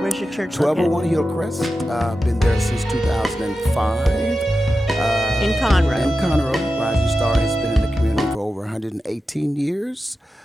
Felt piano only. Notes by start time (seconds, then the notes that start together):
Already playing: B1 B2 C#4 D#4 B4
0.77 F#1 F#2 E4 F#4 B4
1.18 E4 F#4 B4
1.58 E4 F#4 B4
2.40 G#2 B3 G#4 A#4
3.22 B3 G#4 A#4
4.04 B3 G#4 A#4
4.88 B3 G#4 B4
5.68 C#3 C#4 E4 B4
6.51 C#4 E4 B4
7.33 C#4 E4 B4
8.16 C#4 E4 F#4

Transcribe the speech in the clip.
Where's your church located? 1201 Hillcrest. Uh, been there since 2005. Uh, In Conroe. In Conroe. Rising Star has been in the community for over 118 years.